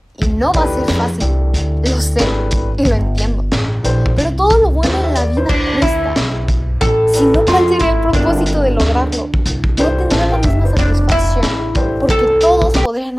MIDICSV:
0, 0, Header, 1, 5, 480
1, 0, Start_track
1, 0, Tempo, 659341
1, 158, Time_signature, 4, 2, 24, 8
1, 9359, End_track
2, 0, Start_track
2, 0, Title_t, "Upright piano"
2, 0, Program_c, 0, 0
2, 391, Note_on_c, 0, 52, 67
2, 397, Note_on_c, 0, 57, 65
2, 401, Note_on_c, 0, 62, 72
2, 406, Note_on_c, 0, 67, 73
2, 413, Note_on_c, 0, 71, 82
2, 750, Note_off_c, 0, 52, 0
2, 753, Note_off_c, 0, 57, 0
2, 755, Note_off_c, 0, 62, 0
2, 757, Note_off_c, 0, 67, 0
2, 761, Note_off_c, 0, 71, 0
2, 870, Note_on_c, 0, 52, 58
2, 874, Note_on_c, 0, 57, 57
2, 880, Note_on_c, 0, 62, 55
2, 882, Note_on_c, 0, 67, 58
2, 891, Note_on_c, 0, 69, 68
2, 1556, Note_off_c, 0, 52, 0
2, 1558, Note_off_c, 0, 57, 0
2, 1561, Note_off_c, 0, 62, 0
2, 1562, Note_off_c, 0, 67, 0
2, 1566, Note_off_c, 0, 69, 0
2, 1590, Note_on_c, 0, 52, 61
2, 1595, Note_on_c, 0, 57, 60
2, 1601, Note_on_c, 0, 62, 57
2, 1607, Note_on_c, 0, 67, 57
2, 1611, Note_on_c, 0, 71, 71
2, 1950, Note_off_c, 0, 52, 0
2, 1952, Note_off_c, 0, 57, 0
2, 1955, Note_off_c, 0, 62, 0
2, 1958, Note_off_c, 0, 67, 0
2, 1960, Note_off_c, 0, 71, 0
2, 2790, Note_on_c, 0, 52, 65
2, 2791, Note_on_c, 0, 57, 61
2, 2799, Note_on_c, 0, 62, 67
2, 2803, Note_on_c, 0, 67, 63
2, 2807, Note_on_c, 0, 72, 82
2, 2976, Note_off_c, 0, 52, 0
2, 2977, Note_off_c, 0, 57, 0
2, 2981, Note_off_c, 0, 62, 0
2, 2983, Note_off_c, 0, 67, 0
2, 2985, Note_off_c, 0, 72, 0
2, 3521, Note_on_c, 0, 72, 55
2, 3526, Note_on_c, 0, 64, 51
2, 3656, Note_off_c, 0, 72, 0
2, 3659, Note_off_c, 0, 64, 0
2, 3668, Note_on_c, 0, 76, 63
2, 3670, Note_on_c, 0, 67, 56
2, 3757, Note_off_c, 0, 67, 0
2, 3757, Note_off_c, 0, 76, 0
2, 3765, Note_on_c, 0, 74, 68
2, 3899, Note_off_c, 0, 74, 0
2, 3909, Note_on_c, 0, 72, 61
2, 3911, Note_on_c, 0, 64, 48
2, 4134, Note_off_c, 0, 72, 0
2, 4135, Note_off_c, 0, 64, 0
2, 5193, Note_on_c, 0, 52, 62
2, 5199, Note_on_c, 0, 57, 59
2, 5203, Note_on_c, 0, 62, 59
2, 5209, Note_on_c, 0, 67, 57
2, 5212, Note_on_c, 0, 71, 73
2, 5378, Note_off_c, 0, 52, 0
2, 5381, Note_off_c, 0, 57, 0
2, 5383, Note_off_c, 0, 62, 0
2, 5386, Note_off_c, 0, 67, 0
2, 5387, Note_off_c, 0, 71, 0
2, 5917, Note_on_c, 0, 50, 61
2, 5923, Note_on_c, 0, 55, 57
2, 5926, Note_on_c, 0, 60, 56
2, 5928, Note_on_c, 0, 65, 56
2, 5935, Note_on_c, 0, 70, 68
2, 6599, Note_off_c, 0, 50, 0
2, 6602, Note_off_c, 0, 55, 0
2, 6604, Note_off_c, 0, 60, 0
2, 6605, Note_off_c, 0, 65, 0
2, 6608, Note_off_c, 0, 70, 0
2, 7114, Note_on_c, 0, 52, 72
2, 7119, Note_on_c, 0, 57, 61
2, 7125, Note_on_c, 0, 62, 65
2, 7128, Note_on_c, 0, 67, 62
2, 7135, Note_on_c, 0, 72, 85
2, 7354, Note_off_c, 0, 72, 0
2, 7360, Note_on_c, 0, 81, 61
2, 7363, Note_off_c, 0, 67, 0
2, 7365, Note_on_c, 0, 72, 53
2, 7414, Note_off_c, 0, 52, 0
2, 7416, Note_off_c, 0, 57, 0
2, 7419, Note_off_c, 0, 62, 0
2, 7496, Note_off_c, 0, 81, 0
2, 7499, Note_off_c, 0, 72, 0
2, 7511, Note_on_c, 0, 79, 69
2, 7517, Note_on_c, 0, 70, 59
2, 7598, Note_off_c, 0, 79, 0
2, 7601, Note_off_c, 0, 70, 0
2, 7606, Note_on_c, 0, 76, 72
2, 7610, Note_on_c, 0, 67, 56
2, 7739, Note_off_c, 0, 76, 0
2, 7741, Note_off_c, 0, 67, 0
2, 7750, Note_on_c, 0, 72, 54
2, 7755, Note_on_c, 0, 64, 52
2, 7975, Note_off_c, 0, 72, 0
2, 7977, Note_off_c, 0, 64, 0
2, 8553, Note_on_c, 0, 52, 64
2, 8557, Note_on_c, 0, 55, 43
2, 8561, Note_on_c, 0, 62, 56
2, 8568, Note_on_c, 0, 67, 54
2, 8571, Note_on_c, 0, 72, 62
2, 8605, Note_on_c, 0, 57, 49
2, 8614, Note_off_c, 0, 55, 0
2, 9237, Note_off_c, 0, 52, 0
2, 9241, Note_off_c, 0, 62, 0
2, 9245, Note_off_c, 0, 67, 0
2, 9246, Note_off_c, 0, 72, 0
2, 9263, Note_off_c, 0, 57, 0
2, 9359, End_track
3, 0, Start_track
3, 0, Title_t, "Oud"
3, 0, Program_c, 1, 24
3, 3998, Note_on_c, 1, 62, 80
3, 4234, Note_off_c, 1, 62, 0
3, 4237, Note_on_c, 1, 64, 78
3, 4928, Note_off_c, 1, 64, 0
3, 4957, Note_on_c, 1, 69, 99
3, 5442, Note_off_c, 1, 69, 0
3, 5445, Note_on_c, 1, 65, 85
3, 5679, Note_off_c, 1, 65, 0
3, 5682, Note_on_c, 1, 64, 80
3, 5926, Note_on_c, 1, 62, 79
3, 5927, Note_off_c, 1, 64, 0
3, 6853, Note_off_c, 1, 62, 0
3, 7853, Note_on_c, 1, 62, 90
3, 8069, Note_off_c, 1, 62, 0
3, 8092, Note_on_c, 1, 64, 96
3, 8536, Note_off_c, 1, 64, 0
3, 8809, Note_on_c, 1, 69, 94
3, 9287, Note_off_c, 1, 69, 0
3, 9289, Note_on_c, 1, 67, 86
3, 9359, Note_off_c, 1, 67, 0
3, 9359, End_track
4, 0, Start_track
4, 0, Title_t, "Upright bass"
4, 0, Program_c, 2, 32
4, 158, Note_on_c, 2, 38, 91
4, 614, Note_off_c, 2, 38, 0
4, 648, Note_on_c, 2, 41, 75
4, 871, Note_off_c, 2, 41, 0
4, 882, Note_on_c, 2, 36, 77
4, 1108, Note_off_c, 2, 36, 0
4, 1118, Note_on_c, 2, 38, 84
4, 1574, Note_off_c, 2, 38, 0
4, 1601, Note_on_c, 2, 32, 80
4, 2056, Note_off_c, 2, 32, 0
4, 2081, Note_on_c, 2, 31, 97
4, 2535, Note_off_c, 2, 31, 0
4, 2562, Note_on_c, 2, 33, 79
4, 2788, Note_off_c, 2, 33, 0
4, 2797, Note_on_c, 2, 34, 75
4, 3025, Note_off_c, 2, 34, 0
4, 3040, Note_on_c, 2, 36, 101
4, 3495, Note_off_c, 2, 36, 0
4, 3518, Note_on_c, 2, 39, 80
4, 3974, Note_off_c, 2, 39, 0
4, 4004, Note_on_c, 2, 38, 85
4, 4457, Note_off_c, 2, 38, 0
4, 4485, Note_on_c, 2, 35, 76
4, 4938, Note_off_c, 2, 35, 0
4, 4964, Note_on_c, 2, 33, 86
4, 5417, Note_off_c, 2, 33, 0
4, 5438, Note_on_c, 2, 41, 81
4, 5666, Note_off_c, 2, 41, 0
4, 5688, Note_on_c, 2, 32, 90
4, 5911, Note_off_c, 2, 32, 0
4, 5923, Note_on_c, 2, 31, 89
4, 6377, Note_off_c, 2, 31, 0
4, 6402, Note_on_c, 2, 38, 81
4, 6856, Note_off_c, 2, 38, 0
4, 6885, Note_on_c, 2, 36, 98
4, 7338, Note_off_c, 2, 36, 0
4, 7362, Note_on_c, 2, 33, 84
4, 7588, Note_off_c, 2, 33, 0
4, 7602, Note_on_c, 2, 30, 85
4, 7828, Note_off_c, 2, 30, 0
4, 7837, Note_on_c, 2, 29, 103
4, 8294, Note_off_c, 2, 29, 0
4, 8321, Note_on_c, 2, 33, 78
4, 8776, Note_off_c, 2, 33, 0
4, 8800, Note_on_c, 2, 36, 89
4, 9255, Note_off_c, 2, 36, 0
4, 9278, Note_on_c, 2, 35, 84
4, 9359, Note_off_c, 2, 35, 0
4, 9359, End_track
5, 0, Start_track
5, 0, Title_t, "Drums"
5, 158, Note_on_c, 9, 36, 90
5, 159, Note_on_c, 9, 42, 63
5, 230, Note_off_c, 9, 36, 0
5, 232, Note_off_c, 9, 42, 0
5, 391, Note_on_c, 9, 42, 69
5, 398, Note_on_c, 9, 36, 88
5, 464, Note_off_c, 9, 42, 0
5, 471, Note_off_c, 9, 36, 0
5, 640, Note_on_c, 9, 42, 78
5, 642, Note_on_c, 9, 38, 93
5, 713, Note_off_c, 9, 42, 0
5, 715, Note_off_c, 9, 38, 0
5, 876, Note_on_c, 9, 42, 65
5, 949, Note_off_c, 9, 42, 0
5, 1123, Note_on_c, 9, 42, 74
5, 1195, Note_off_c, 9, 42, 0
5, 1352, Note_on_c, 9, 42, 72
5, 1424, Note_off_c, 9, 42, 0
5, 1592, Note_on_c, 9, 42, 90
5, 1602, Note_on_c, 9, 38, 95
5, 1665, Note_off_c, 9, 42, 0
5, 1675, Note_off_c, 9, 38, 0
5, 1827, Note_on_c, 9, 42, 66
5, 1839, Note_on_c, 9, 36, 84
5, 1900, Note_off_c, 9, 42, 0
5, 1912, Note_off_c, 9, 36, 0
5, 2076, Note_on_c, 9, 36, 94
5, 2076, Note_on_c, 9, 42, 74
5, 2148, Note_off_c, 9, 42, 0
5, 2149, Note_off_c, 9, 36, 0
5, 2313, Note_on_c, 9, 42, 75
5, 2386, Note_off_c, 9, 42, 0
5, 2560, Note_on_c, 9, 42, 76
5, 2562, Note_on_c, 9, 38, 99
5, 2633, Note_off_c, 9, 42, 0
5, 2635, Note_off_c, 9, 38, 0
5, 2800, Note_on_c, 9, 42, 65
5, 2873, Note_off_c, 9, 42, 0
5, 2954, Note_on_c, 9, 36, 89
5, 3027, Note_off_c, 9, 36, 0
5, 3045, Note_on_c, 9, 42, 85
5, 3118, Note_off_c, 9, 42, 0
5, 3277, Note_on_c, 9, 42, 73
5, 3281, Note_on_c, 9, 36, 94
5, 3349, Note_off_c, 9, 42, 0
5, 3354, Note_off_c, 9, 36, 0
5, 3516, Note_on_c, 9, 42, 82
5, 3527, Note_on_c, 9, 38, 93
5, 3589, Note_off_c, 9, 42, 0
5, 3600, Note_off_c, 9, 38, 0
5, 3753, Note_on_c, 9, 42, 68
5, 3826, Note_off_c, 9, 42, 0
5, 4000, Note_on_c, 9, 36, 95
5, 4003, Note_on_c, 9, 49, 78
5, 4073, Note_off_c, 9, 36, 0
5, 4075, Note_off_c, 9, 49, 0
5, 4237, Note_on_c, 9, 42, 76
5, 4241, Note_on_c, 9, 36, 95
5, 4310, Note_off_c, 9, 42, 0
5, 4314, Note_off_c, 9, 36, 0
5, 4484, Note_on_c, 9, 42, 85
5, 4485, Note_on_c, 9, 38, 96
5, 4557, Note_off_c, 9, 42, 0
5, 4558, Note_off_c, 9, 38, 0
5, 4720, Note_on_c, 9, 36, 88
5, 4720, Note_on_c, 9, 42, 72
5, 4793, Note_off_c, 9, 36, 0
5, 4793, Note_off_c, 9, 42, 0
5, 4962, Note_on_c, 9, 36, 87
5, 4965, Note_on_c, 9, 42, 79
5, 5034, Note_off_c, 9, 36, 0
5, 5038, Note_off_c, 9, 42, 0
5, 5194, Note_on_c, 9, 42, 68
5, 5267, Note_off_c, 9, 42, 0
5, 5346, Note_on_c, 9, 36, 89
5, 5419, Note_off_c, 9, 36, 0
5, 5436, Note_on_c, 9, 42, 96
5, 5447, Note_on_c, 9, 38, 97
5, 5509, Note_off_c, 9, 42, 0
5, 5520, Note_off_c, 9, 38, 0
5, 5674, Note_on_c, 9, 42, 68
5, 5684, Note_on_c, 9, 36, 85
5, 5747, Note_off_c, 9, 42, 0
5, 5757, Note_off_c, 9, 36, 0
5, 5921, Note_on_c, 9, 36, 91
5, 5922, Note_on_c, 9, 42, 84
5, 5994, Note_off_c, 9, 36, 0
5, 5995, Note_off_c, 9, 42, 0
5, 6158, Note_on_c, 9, 42, 75
5, 6231, Note_off_c, 9, 42, 0
5, 6404, Note_on_c, 9, 42, 87
5, 6405, Note_on_c, 9, 38, 93
5, 6477, Note_off_c, 9, 42, 0
5, 6478, Note_off_c, 9, 38, 0
5, 6642, Note_on_c, 9, 42, 67
5, 6715, Note_off_c, 9, 42, 0
5, 6798, Note_on_c, 9, 36, 91
5, 6870, Note_off_c, 9, 36, 0
5, 6884, Note_on_c, 9, 42, 80
5, 6957, Note_off_c, 9, 42, 0
5, 7016, Note_on_c, 9, 36, 80
5, 7089, Note_off_c, 9, 36, 0
5, 7115, Note_on_c, 9, 42, 77
5, 7188, Note_off_c, 9, 42, 0
5, 7356, Note_on_c, 9, 42, 84
5, 7366, Note_on_c, 9, 38, 109
5, 7429, Note_off_c, 9, 42, 0
5, 7439, Note_off_c, 9, 38, 0
5, 7591, Note_on_c, 9, 42, 67
5, 7602, Note_on_c, 9, 36, 87
5, 7664, Note_off_c, 9, 42, 0
5, 7675, Note_off_c, 9, 36, 0
5, 7838, Note_on_c, 9, 36, 96
5, 7839, Note_on_c, 9, 42, 80
5, 7911, Note_off_c, 9, 36, 0
5, 7912, Note_off_c, 9, 42, 0
5, 8072, Note_on_c, 9, 42, 79
5, 8079, Note_on_c, 9, 36, 96
5, 8145, Note_off_c, 9, 42, 0
5, 8152, Note_off_c, 9, 36, 0
5, 8320, Note_on_c, 9, 42, 85
5, 8321, Note_on_c, 9, 38, 95
5, 8392, Note_off_c, 9, 42, 0
5, 8394, Note_off_c, 9, 38, 0
5, 8553, Note_on_c, 9, 42, 70
5, 8558, Note_on_c, 9, 36, 85
5, 8626, Note_off_c, 9, 42, 0
5, 8631, Note_off_c, 9, 36, 0
5, 8800, Note_on_c, 9, 36, 93
5, 8801, Note_on_c, 9, 42, 86
5, 8872, Note_off_c, 9, 36, 0
5, 8874, Note_off_c, 9, 42, 0
5, 9032, Note_on_c, 9, 42, 77
5, 9105, Note_off_c, 9, 42, 0
5, 9185, Note_on_c, 9, 36, 81
5, 9257, Note_off_c, 9, 36, 0
5, 9274, Note_on_c, 9, 42, 90
5, 9285, Note_on_c, 9, 38, 101
5, 9347, Note_off_c, 9, 42, 0
5, 9358, Note_off_c, 9, 38, 0
5, 9359, End_track
0, 0, End_of_file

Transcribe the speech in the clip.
y no va a ser fácil. Lo sé y lo entiendo. Pero todo lo bueno en la vida cuesta. Si no, ¿cuál sería el propósito de lograrlo? No tendrá la misma satisfacción porque todos podrían